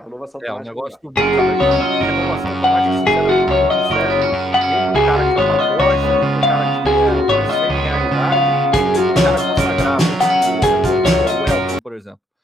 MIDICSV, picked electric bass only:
0, 0, Header, 1, 2, 480
1, 0, Start_track
1, 0, Key_signature, 6, "major"
1, 0, Tempo, 420168
1, 1335, Time_signature, 9, 3, 24, 8
1, 13468, End_track
2, 0, Start_track
2, 0, Title_t, "Picked electric bass"
2, 0, Program_c, 0, 34
2, 1332, Note_on_c, 0, 30, 85
2, 1714, Note_off_c, 0, 30, 0
2, 1836, Note_on_c, 0, 37, 83
2, 2019, Note_off_c, 0, 37, 0
2, 2296, Note_on_c, 0, 30, 83
2, 2677, Note_off_c, 0, 30, 0
2, 2787, Note_on_c, 0, 42, 66
2, 3354, Note_off_c, 0, 42, 0
2, 3507, Note_on_c, 0, 30, 90
2, 3885, Note_off_c, 0, 30, 0
2, 3968, Note_on_c, 0, 37, 80
2, 4163, Note_off_c, 0, 37, 0
2, 4452, Note_on_c, 0, 30, 78
2, 4836, Note_off_c, 0, 30, 0
2, 4935, Note_on_c, 0, 42, 74
2, 5508, Note_off_c, 0, 42, 0
2, 5646, Note_on_c, 0, 37, 80
2, 6033, Note_off_c, 0, 37, 0
2, 6142, Note_on_c, 0, 32, 81
2, 6333, Note_off_c, 0, 32, 0
2, 6615, Note_on_c, 0, 37, 76
2, 6998, Note_off_c, 0, 37, 0
2, 7106, Note_on_c, 0, 49, 65
2, 7675, Note_off_c, 0, 49, 0
2, 7822, Note_on_c, 0, 37, 78
2, 8202, Note_off_c, 0, 37, 0
2, 8320, Note_on_c, 0, 32, 88
2, 8504, Note_off_c, 0, 32, 0
2, 8786, Note_on_c, 0, 37, 77
2, 9165, Note_off_c, 0, 37, 0
2, 9267, Note_on_c, 0, 49, 71
2, 9835, Note_off_c, 0, 49, 0
2, 9982, Note_on_c, 0, 42, 84
2, 10361, Note_off_c, 0, 42, 0
2, 10462, Note_on_c, 0, 37, 80
2, 10652, Note_off_c, 0, 37, 0
2, 10936, Note_on_c, 0, 42, 80
2, 11318, Note_off_c, 0, 42, 0
2, 11417, Note_on_c, 0, 54, 70
2, 11987, Note_off_c, 0, 54, 0
2, 12133, Note_on_c, 0, 42, 85
2, 12514, Note_off_c, 0, 42, 0
2, 12618, Note_on_c, 0, 37, 81
2, 12807, Note_off_c, 0, 37, 0
2, 13106, Note_on_c, 0, 42, 76
2, 13468, Note_off_c, 0, 42, 0
2, 13468, End_track
0, 0, End_of_file